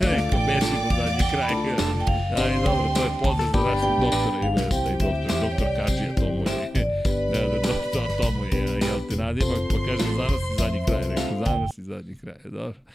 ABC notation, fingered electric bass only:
X:1
M:4/4
L:1/16
Q:1/4=102
K:C
V:1 name="Fingered electric bass" clef=bass
D,,2 A,,,4 E,,4 D,,2 F,,,2 ^F,,,2 | G,,,2 D,,4 D,,2 G,,,3 B,,, A,,, z G,,, B,,, | C,,2 D,,2 E,,2 C,,2 C,2 G,,,3 z A,,, ^F,,, | G,,,2 B,,,3 z A,,, G,,, B,,,2 B,,,4 E,,,2 |
F,,,2 G,,,2 A,,,2 F,,,2 F,,2 C,,3 z D,, ^F,,, |]